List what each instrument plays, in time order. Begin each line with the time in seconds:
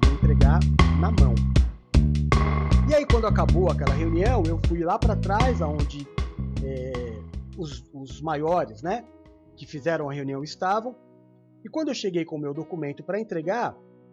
0.03 kick, cross-stick, closed hi-hat
0.23 fingered electric bass C2
0.41 fingered electric bass D2, kick, closed hi-hat
0.62 closed hi-hat
0.79 fingered electric bass E2, kick, cross-stick, closed hi-hat
1.18 fingered electric bass C2, kick, closed hi-hat
1.37 closed hi-hat
1.56 kick, closed hi-hat
1.94 fingered electric bass D2, kick, closed hi-hat
2.15 closed hi-hat
2.32 fingered electric bass D2, kick, cross-stick, closed hi-hat
2.71 fingered electric bass B1, kick, closed hi-hat
2.91 closed hi-hat
3.10 kick, cross-stick, closed hi-hat
3.30 fingered electric bass C2
3.49 fingered electric bass D2, kick, closed hi-hat
3.69 closed hi-hat
3.87 fingered electric bass A1, kick, cross-stick, closed hi-hat
4.26 fingered electric bass G1, kick, closed hi-hat
4.45 closed hi-hat
4.64 kick, closed hi-hat
5.02 fingered electric bass A1, kick, closed hi-hat
5.23 closed hi-hat
5.40 fingered electric bass E2, kick, cross-stick, closed hi-hat
5.79 kick, closed hi-hat
6.00 closed hi-hat
6.18 kick, cross-stick, closed hi-hat
6.39 fingered electric bass C2
6.57 fingered electric bass D2, kick, closed hi-hat
6.77 closed hi-hat
6.94 fingered electric bass E2, kick, cross-stick, closed hi-hat
7.34 fingered electric bass C2, kick, closed hi-hat
7.53 closed hi-hat
7.72 kick, closed hi-hat
8.10 fingered electric bass D2, kick, closed hi-hat
8.31 closed hi-hat
8.48 fingered electric bass A1, kick, cross-stick, closed hi-hat
8.87 kick, closed hi-hat
9.07 closed hi-hat
9.26 kick, cross-stick, closed hi-hat
9.46 fingered electric bass F1
9.64 fingered electric bass G1, kick, closed hi-hat
9.84 closed hi-hat
10.02 fingered electric bass A1, kick, closed hi-hat, high tom
10.22 mid tom
10.40 fingered electric bass C2, closed hi-hat, mid tom
10.60 closed hi-hat, floor tom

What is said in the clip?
vou entregar na mão. E aí, quando acabou aquela reunião, eu fui lá para trás, aonde é, os, os maiores, né, que fizeram a reunião estavam. E quando eu cheguei com o meu documento para entregar,